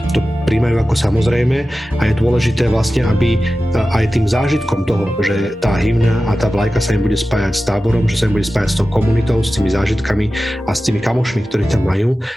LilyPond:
<<
  \new Staff \with { instrumentName = "Electric slide guitar" } { \time 4/4 \key f \major \tempo 4 = 80 f''2.~ f''8 r8 | c''4 f''8. d''4 c''16 bes'4 | bes'8. c''16 bes'2~ bes'8 r8 | r1 | }
  \new Staff \with { instrumentName = "Grand piano" } { \time 4/4 \key f \major << { r2. a''8 g''8 | r1 | r1 | r2 r8 <bes' g''>16 <c'' a''>16 <d'' bes''>16 <bes' g''>8 r16 | } \\ { <d' f' a' f''>16 r16 <d' f' a' d''>4.~ <d' f' a' d''>16 r16 <d' f' a' d''>4~ <d' f' a' d''>16 r16 | <c' f' a' f''>8. <c' f' a' f''>8. r16 <c' f' f'' a''>4.~ <c' f' f'' a''>16 <d' f' bes' f''>8~ | <d' f' bes' f''>8 r16 <d' f' bes' f''>8. r16 <d' f' bes' f''>4.~ <d' f' bes' f''>16 r8 | <c' g' bes' e''>8. <c' g' bes' e''>8. r16 <c' g' bes' b' c''>4.~ <c' g' bes' b' c''>16 <d' f' a' e''>8 | } >> }
  \new Staff \with { instrumentName = "Steel-string acoustic guitar" } { \time 4/4 \key f \major <d f d' a'>4. <f d' a'>4 <f d' a'>8 <f d' a'>8 <f d' e' a'>16 <d' e' a'>16 | <f c' f' a'>8 <f c' f' a'>16 <c' f' a'>4.~ <c' f' a'>16 <f c' f' a'>8 <f c' f'>8 <f bes d' bes'>8 | <bes, d f bes d' bes'>8 <f bes d' bes'>16 <f bes d' bes'>4.~ <f bes d' bes'>16 <f bes d' bes'>8 <f bes d' bes'>8 <f bes d' bes'>8 | <c g bes e' bes'>8 <g bes e' bes'>16 <bes e' bes'>4.~ <bes e' bes'>16 <g bes e' bes'>8 <g bes e' bes'>8 <f d' e' a'>8 | }
  \new Staff \with { instrumentName = "Fingered electric bass" } { \clef bass \time 4/4 \key f \major d,4 d,4. d,4 c,8 | f,,8. f,,2~ f,,8. bes,,8 | bes,,4 bes,,4. bes,,4 g,,8 | c,8. c,2~ c,8. d,8 | }
>>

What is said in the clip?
to príjmajú ako samozrejme. A je dôležité vlastne, aby aj tým zážitkom toho, že tá hymna a tá vlajka sa im bude spájať s táborom, že sa im bude spájať s tou komunitou, s tými zážitkami a s tými kamošmi, ktorí tam majú,